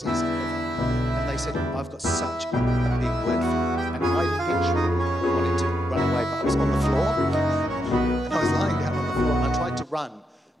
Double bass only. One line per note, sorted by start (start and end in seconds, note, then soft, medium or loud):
0.05 0.76 E2 medium
0.79 1.50 B1 medium
1.55 1.75 E2 medium
2.04 2.25 E2 medium
2.54 3.24 B1 loud
3.26 3.97 E2 loud
4.01 4.21 F2 medium
4.50 5.19 F2 loud
5.23 5.92 F2 loud
5.96 6.16 F#1 medium
6.44 7.14 C#2 loud
7.18 7.66 F#1 loud
7.67 7.90 A1 medium
7.91 8.12 B1 medium
8.40 9.11 F#1 loud
9.15 9.65 B1 medium
9.65 9.84 F1 medium